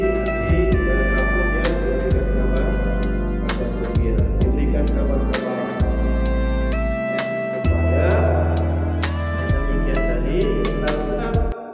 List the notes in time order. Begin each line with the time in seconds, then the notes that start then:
Already playing: A1 C3 G3 A3 B3 C4 E4 G4 E5
0.26 E5, closed hi-hat
0.49 A1, kick
0.70 G1 B2 F3 G3 A3 B3 D4 F4 D5, kick, closed hi-hat
1.18 closed hi-hat
1.64 C5, clap, closed hi-hat
2.11 G1 B4, kick, closed hi-hat
2.32 G3 A3 B3 D4 G4
2.57 F4, closed hi-hat
3.01 G3 A3 B3 D4 G4, closed hi-hat
3.49 clap, closed hi-hat
3.95 G1, kick, closed hi-hat
4.18 G1, kick
4.40 A1 C3 G3 A3 B3 C4 E4 G4, kick, closed hi-hat
4.87 closed hi-hat
5.33 A4, clap, closed hi-hat
5.78 A1 G3 A3 B3 C4 E4 C5, kick, closed hi-hat
6.01 G3 A3 C4 G4
6.25 closed hi-hat
6.72 E5, closed hi-hat
7.18 clap, closed hi-hat
7.63 E2 D3 E3 G#3 B3 D4 E4 E5, kick, closed hi-hat
8.11 closed hi-hat
8.57 closed hi-hat
9.03 D5, clap, closed hi-hat
9.49 E1, kick, closed hi-hat
9.71 E3 G#3 B3 D4 E4
9.95 E5, closed hi-hat
10.40 E3 G#3 B3 D4 E4 D5, closed hi-hat
10.65 cross-stick
10.87 clap, closed hi-hat
11.34 E1, kick, closed hi-hat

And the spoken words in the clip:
nanti dari takut ya diberikan kabar kabar gembira, diberikan kabar-kabar rahmat. Ya, supaya yang demikian tadi benar-benar